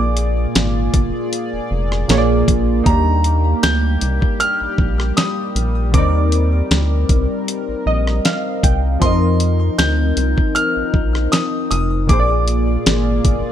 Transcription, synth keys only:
Already playing: A#2 A#3 G#4 D5
2.08 A#2 A#3 G#4 C#5
2.18 D5
2.84 A#3 D#4 G4
2.90 D4
5.92 D3 C4 A#4
5.98 D#4 D5
7.87 D#5
8.25 F5
8.64 G5
9.00 F3 C4 A#4
9.06 D#5
12.07 A#2 A#3 G#4
12.13 C5
12.20 D5

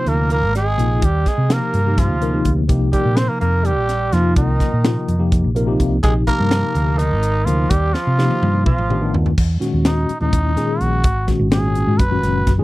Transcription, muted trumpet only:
Already playing: C5
0.09 A#4
0.33 A#4
0.57 G#4
1.05 G4
1.28 G#4
1.53 A#4
2.00 F4
2.93 G4
3.18 C5
3.29 A#4
3.40 A#4
3.66 G4
4.13 F4
4.36 D#4
6.03 G#4
6.27 A#4
6.98 D#4
7.45 F4
7.70 G4
7.94 F4
8.66 F4
9.87 D#4
10.21 D#4
10.81 F#4
11.52 G#4
11.99 B4

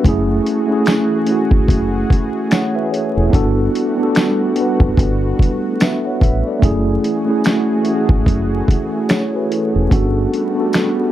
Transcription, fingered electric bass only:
0.05 F#1
1.52 G#1
1.69 F#1
3.17 E1
3.34 G1
4.81 F#1
4.98 G1
6.22 A1
6.63 F#1
8.10 G#1
8.27 F#1
9.75 E1
9.92 G1

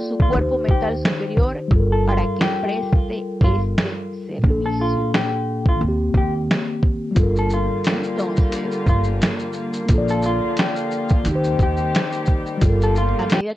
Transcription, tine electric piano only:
Already playing: A#3 F4 A4 D5
0.29 D#3
0.33 D#4
0.37 G4 C5
1.68 G3 F4
1.76 A4
1.80 A#4
4.39 A#2
4.43 A#3 D4
4.50 A4
5.76 D#3
5.80 A#3
5.84 C4
5.88 G4
7.11 G3
7.15 F4 A4
7.23 A#4
9.86 A#3
9.90 F4
9.94 A4 D5
11.23 D#3
11.27 D#4
11.31 G4
11.36 C5
12.57 G3
12.62 F4
12.66 A4
12.70 A#4

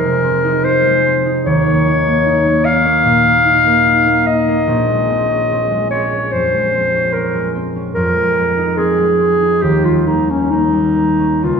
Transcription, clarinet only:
Already playing: A#4
0.64 C5
1.45 C#5
2.65 F5
4.27 D#5
5.90 C#5
6.32 C5
7.13 A#4
7.95 A#4
8.77 G#4
9.62 G4
9.85 F4
10.07 D#4
10.30 C#4
10.51 D#4
11.44 F4

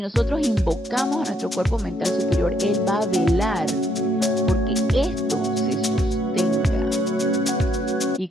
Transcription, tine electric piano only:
0.14 A3 C#4 F#4 C#5
0.95 A3 C#4 F#4 F#5
2.04 A3 C#4 F#4 C#5
2.30 A3 C#4 F#4 C#5
3.12 A3 C#4 F#4
3.16 F#5
4.20 A3 C#4 F#4 C#5
4.46 A3 C#4 F#4 C#5
5.27 A3 C#4 F#4
5.31 F#5
6.37 A3 C#4 F#4 C#5
6.63 A3 C#4 F#4 C#5
7.45 A3 C#4 F#4 F#5
8.14 A3 C#4 F#4

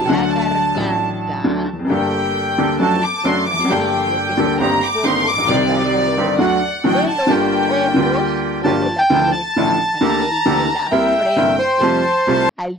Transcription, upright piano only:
0.04 C#2 F#3
0.09 D2 D3 A3 D4 A4
0.75 A1 A2 F#3 A3 D4 A4
1.44 D2 D3 F#3 A3 D4 A4
1.73 E2
1.79 F2
1.85 F#2 G3
1.90 G1 G2 A#3 D4 A4
2.58 D2 D3 G3 A#3 D4 A4
2.79 F#2 F#3 A3 D4 A4
3.25 F#2 F#3 A3 D4 A4
3.54 E2
3.59 F2
3.64 F#2
3.68 G1 G2 G3 A#3 D4
3.73 A4
4.37 D2 D3 G3 A#3 D4 A4
4.60 G1 G2 D#3 A#3 C4 G4
5.04 G1 G2 D#3 A#3 C4 G4
5.33 A1
5.38 A#1
5.45 B1 D#3 G3
5.49 C2 C3 C4 G4
6.17 G1 G2 D#3 G3 C4 G4
6.39 D2 D3 F#3 A3 F#4
6.84 A1 A2 D3 F#3 A3 F#4
7.27 G1 G2 D3 G3 A#3
7.31 F4
7.96 D2 D3 G3 A#3 F4
8.64 G1 G2 D3 G3 A#3 F4
9.10 D2 D3 F3 A3 E4
9.56 A1 A2 D3 F3 A3 E4
10.01 D2 D3 A3 A#3 G4
10.45 D2 D3 A3 A#3 G4
10.91 C2 C3 G3 A#3 E4
11.36 G1 G2 C3 G3 A#3 E4
11.80 F2 C3 F3 G3 A3 F4
12.27 C2 C3 G3 A3 F4

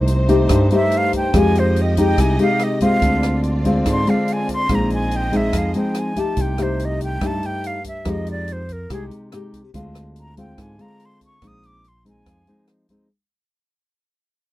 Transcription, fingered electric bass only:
Already playing: C2
0.50 G2
1.34 F2
2.18 C2
3.02 D2
3.86 G#2
4.69 A#1
5.53 F2
6.37 C2
7.21 G2
8.06 F2
8.90 C2
9.74 D2
10.58 G#2
11.42 A#1
12.26 F2

